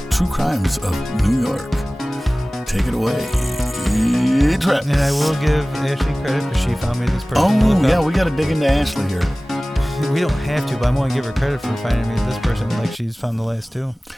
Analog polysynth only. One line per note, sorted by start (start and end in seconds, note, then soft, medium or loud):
0.00 0.89 C#3 medium
0.00 0.89 G#3 medium
0.00 0.89 C#4 medium
0.00 0.89 F4 medium
0.00 0.89 G#4 medium
0.92 1.96 C#3 loud
0.92 1.96 G#3 medium
0.92 1.96 C#4 medium
0.92 1.96 F4 medium
0.92 1.96 G#4 loud
1.99 3.03 B2 medium
1.99 3.03 D#4 medium
1.99 3.03 F#4 medium
1.99 3.03 B4 medium
1.99 3.03 D#5 medium
3.06 3.71 B2 loud
3.06 3.71 D#4 medium
3.06 3.71 F#4 medium
3.06 3.71 B4 medium
3.06 3.71 D#5 loud
3.73 4.39 B2 medium
3.73 4.39 D#4 medium
3.73 4.39 F#4 medium
3.73 4.39 B4 medium
3.73 4.39 D#5 loud
5.21 6.25 C#3 loud
5.21 6.25 G#3 medium
5.21 6.25 C#4 medium
5.21 6.25 F4 medium
5.21 6.25 G#4 loud
6.28 7.32 F#3 medium
6.28 7.32 C#4 medium
6.28 7.32 D#4 medium
6.28 7.32 F#4 medium
6.28 7.32 A#4 medium
7.35 8.39 F#3 loud
7.35 8.39 C#4 medium
7.35 8.39 D#4 medium
7.35 8.39 F#4 medium
7.35 8.39 A#4 loud
8.42 9.46 C#3 medium
8.42 9.46 G#3 medium
8.42 9.46 C#4 medium
8.42 9.46 F4 medium
8.42 9.46 G#4 medium
9.49 10.53 C#3 loud
9.49 10.53 G#3 medium
9.49 10.53 C#4 medium
9.49 10.53 F4 medium
9.49 10.53 G#4 loud
10.56 11.60 B2 medium
10.56 11.60 D#4 medium
10.56 11.60 F#4 medium
10.56 11.60 B4 medium
10.56 11.60 D#5 medium
11.64 12.28 G#2 loud
11.64 12.28 G#3 medium
11.64 12.28 C4 medium
11.64 12.28 D#4 medium
11.64 12.28 G#4 loud
12.31 12.95 G#2 medium
12.31 12.95 G#3 medium
12.31 12.95 C4 medium
12.31 12.95 D#4 medium
12.31 12.95 G#4 loud